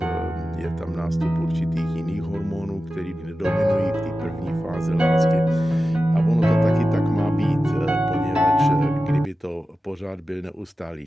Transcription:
0.00 3.47 E2 soft
0.00 2.33 E4 soft
0.00 3.48 F#5 medium
0.00 0.77 G#5 medium
0.64 3.49 E3 soft
1.21 3.48 D#4 soft
1.21 5.11 E5 soft
1.77 2.89 G#4 soft
2.34 3.93 E4 soft
2.90 3.45 G#4 soft
3.44 6.41 A1 soft
3.44 6.41 A2 medium
3.44 3.68 G#4 medium
3.44 6.43 A4 medium
3.44 4.99 C#5 medium
3.69 4.72 G#4 medium
3.94 5.21 E4 medium
4.19 4.98 B3 soft
4.47 5.69 E3 soft
4.73 6.48 G#4 medium
4.99 5.46 B3 medium
4.99 6.49 B4 medium
4.99 6.43 C#5 medium
4.99 7.46 F#5 medium
5.22 9.12 E4 medium
5.47 5.93 B3 soft
5.70 6.17 E3 soft
5.94 6.47 B3 medium
6.19 6.47 E3 medium
6.42 9.25 A1 medium
6.42 9.25 A2 medium
6.42 9.25 A4 medium
6.42 9.25 C#5 medium
6.42 8.34 E5 medium
6.69 7.63 F#4 medium
6.93 8.12 D4 soft
7.18 7.86 C#4 medium
7.42 8.58 D3 medium
7.65 9.25 F#4 medium
7.87 8.34 C#4 medium
7.87 8.35 F#5 loud
8.13 9.25 D4 medium
8.35 8.81 C#4 soft
8.35 9.25 E5 medium
8.35 9.25 F#5 medium
8.35 9.25 A5 loud
8.59 9.07 D3 medium
8.82 9.25 C#4 medium
9.08 9.25 D3 medium

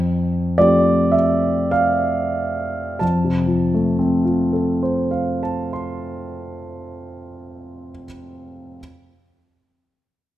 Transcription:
0.00 0.56 F2 soft
0.58 2.97 F3 soft
0.58 2.97 A3 soft
0.58 2.97 C4 soft
0.58 2.98 G4 soft
0.58 1.14 D5 medium
1.12 1.72 E5 medium
1.71 3.00 F5 medium
2.99 7.90 F2 soft
2.99 5.41 A5 soft
3.25 8.06 C3 soft
3.47 8.05 F3 soft
3.74 8.06 A3 soft
3.99 8.05 C4 soft
4.25 8.05 F4 soft
4.53 8.05 A4 soft
4.83 8.06 C5 soft
5.11 8.05 F5 soft
5.43 8.06 A5 soft
5.73 8.05 C6 soft

